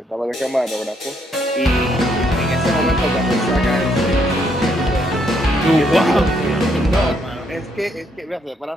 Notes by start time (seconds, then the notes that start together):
0.33 closed hi-hat
0.66 closed hi-hat
1.00 closed hi-hat
1.33 C#4 C#5, closed hi-hat
1.65 E1 E2 B2 E3 G#3 B3 B4, kick, open hi-hat
1.83 E1 E2 B2 E3 G#3
1.98 C#2 E2 B2 E3 G#3 F#4 F#5, snare, open hi-hat
2.15 E1 E2 B2 E3 G#3
2.23 kick
2.32 E2 B2 E3 G#3 E4 E5, kick, open hi-hat
2.48 E1 E2 B2 E3 G#3
2.64 C#2 E2 B2 E3 G#3 E4 E5, snare, open hi-hat
2.81 E2 B2 E3 G#3
2.90 kick
2.97 B1 B2 F#3 B3 F#4 F#5, kick, open hi-hat
3.15 B1 B2 F#3
3.30 A2 B2 F#3, snare, open hi-hat
3.47 B1 B2 F#3 D#4 D#5
3.55 kick
3.63 B2 F#3 D#4 D#5, kick, open hi-hat
3.80 B1 B2 F#3
3.95 F1 B2 F#3 C#4 C#5, snare, open hi-hat
4.13 F#1 F#2 C#3 F#3, kick
4.29 F#1 F#2 C#3 F#3 B3 B4, open hi-hat
4.46 F#1 F#2 C#3
4.62 E2 F#2 C#3 F#4 F#5, snare, open hi-hat
4.78 F#1 F#2 C#3 F#4 F#5
4.87 kick
4.95 F#2 C#3, kick, open hi-hat
5.11 F#1 F#2 C#3 A4 A5
5.28 C#2 F#2 C#3, snare, open hi-hat
5.44 D2 D3 F#3 A3 D4 G#4 G#5, kick
5.60 D2 D3 F#3 A3 D4 F#4 F#5, open hi-hat
5.76 D2 D3 F#3 A3
5.93 B2 D3 F#3 A3, snare, open hi-hat
6.10 D2 D3 F#3 A3
6.19 kick
6.26 D3 F#3 A3, kick, open hi-hat
6.43 D2 D3 F#3 A3
6.60 D#2 D3 F#3 A3, snare, open hi-hat
6.77 D3 F#3 A3
6.85 kick
6.93 E1 E2 B2 E3 G#3 B3 E4 E5, kick, crash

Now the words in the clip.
estaba de camarógrafo y yo, en ese momento cuando él saca ese, ese Mr. Soko, Tú, yo te wow. digo que, no, mano, es que, es que, mira, se me paran